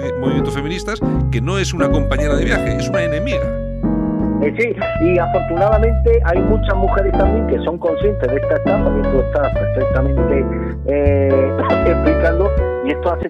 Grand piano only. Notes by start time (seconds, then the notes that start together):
0.03 B4
0.25 D#3 F#3 A#3 C4 A4
0.40 G#4
1.01 D#3 F#3 A#3 C4
1.78 C#3 F#3 A3 C#4 C#5
2.18 D5
2.30 C#3 F#3 A3 B3 C#5
2.56 E5
2.94 D5
3.32 C#5
3.83 E3 G#3 A#3 D#4
4.22 E3 G#3 A#3 D#4
4.81 E5
5.21 F5
5.34 E5
5.57 G5
5.72 E5
6.35 F3 A3 B3 D4 E5
6.74 F5
6.88 E5
7.12 F3 A3 B3 D4 G5
7.25 E5
7.88 C#5
8.28 D5
8.43 C#5
8.65 E3 G#3 B3 C#4 E5
8.79 B4
9.04 C#5
9.44 E5
9.56 D5
9.81 C#5
10.17 F3 A3 B3 E4 B4
10.30 A4
11.30 E4 A4 C#5
11.69 F#3 A3 C#4 E4 A4 C#5 E5
12.06 A4 D5
12.45 C#5
12.58 F#4 B4